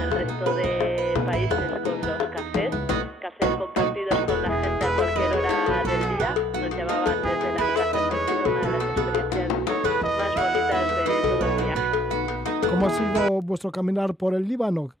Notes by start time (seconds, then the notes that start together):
Already playing: G#3 B3 E4
0.10 B1 B2 D#3 A3 B3 F#4, high bongo
0.19 B2
0.28 A3 B3 D#4 F#4, high bongo
0.46 B2 D#3 A3 B3 F#4 B4, high bongo
0.63 B1 A3 B3 D#4 F#4, high bongo
0.81 muted nylon-string guitar stroke, high bongo
0.98 B4
1.15 B2 D#3 A3 B3 F#4, high bongo, low bongo
1.32 A1 A3 B3 E4 F#4, high bongo
1.50 E2 B2 D#3 G#3 B3 E4, high bongo
1.59 E3
1.68 G#3 B3 E4, high bongo
1.84 B2 D#3 G#3 B3 D#4 E4, high bongo
2.02 E2 G#3 B3 E4
2.20 muted nylon-string guitar stroke, high bongo
2.37 D#4, high bongo
2.54 B2 D#3 E3 G#3 B3 E4, high bongo, low bongo
2.72 C#2 G#3 B3 E4, high bongo
2.89 B1 F#3 A3 B3 D#4 F#4, low bongo
3.42 B1 F#3 A3 B3 D#4 F#4, low bongo
3.76 B1 F#3 A3 B3 D#4 F#4, low bongo
4.11 B1 F#3 A3 B3 D#4 F#4, low bongo
4.27 E1 B2 G#3 B3 E4, cowbell
4.46 E1 E4 G#4
4.63 G#3 B3 E4, cowbell
4.81 E1 E4 G#4 B4, cowbell
4.98 B4 E5, muted nylon-string guitar stroke, cowbell
5.15 D#3 G#3 B3 E4 B4 D#5
5.32 D#3 G#3 B3 E4 G#4 C#5, cowbell
5.49 D#3 G#3 B3 E4 F#4, cowbell
5.66 B1 B2 D#3 A3 B3 F#4 B4, cowbell
5.84 B1 F#4 A4 B4
6.01 D#3 A3 B3 F#4, cowbell
6.20 B1 B3
6.36 muted nylon-string guitar stroke, cowbell
6.54 D#3 A3 B3 F#4
6.71 D#3 A3 B3 F#4, cowbell
6.89 D#3 A3 B3 D#4 F#4, cowbell
7.06 E2 B2 G#3 B3 E4, cowbell
7.23 E2 E4 G#4
7.41 G#3 B3 E4, cowbell
7.58 E2 E4 G#4 B4, cowbell
7.76 B4 E5, muted nylon-string guitar stroke, cowbell
7.93 D#3 G#3 B3 E4 B4 D#5
8.10 D#3 G#3 B3 E4 G#4 C#5, cowbell
8.27 D#3 G#3 B3 E4 F#4, cowbell
8.45 B1 B2 D#3 A3 B3 F#4 B4, cowbell
8.62 B1 F#4 A4 B4
8.80 D#3 A3 B3 F#4, cowbell
8.96 B1 B3, high bongo
9.14 muted nylon-string guitar stroke, cowbell, high bongo
9.32 D#3 A3 B3 F#4, low bongo
9.49 D#3 A3 B3 F#4, cowbell, low bongo
9.66 D#3 A3 B3 D#4 F#4 A4 C#5, cowbell, low bongo
9.84 E2 B2 G#3 B3 E4 G#4 B4, cowbell
10.01 E2 B4 D#5
10.19 G#3 B3 E4, cowbell
10.36 E2 E4 D#5 F#5, cowbell
10.54 muted nylon-string guitar stroke, cowbell
10.71 D#3 G#3 B3 E4 B4 E5
10.88 D#3 G#3 B3 E4, cowbell
11.05 D#3 G#3 B3 E4 F#4 B4 D#5, cowbell
11.23 B1 B2 D#3 A3 B3 F#4, cowbell
11.41 B1 A4 B4 C#5
11.58 D#3 A3 B3 F#4 B4, cowbell
11.75 B1 B3
11.93 muted nylon-string guitar stroke, cowbell
12.10 D#3 A3 B3 F#4
12.27 D#3 A3 B3 F#4, cowbell
12.45 D#3 A3 B3 D#4 F#4, cowbell
12.62 E2 B2 G#3 B3 E4, cowbell
12.80 E2 E4 G#4
12.97 G#3 B3 E4, cowbell
13.15 E2 E4 G#4 B4, cowbell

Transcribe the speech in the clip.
el resto de países con los cafés, cafés compartidos con la gente a cualquier hora del día. Nos llevaban desde las casas, han sido una de las experiencias más bonitas de todo el viaje. ¿Cómo ha sido vuestro caminar por el Líbano?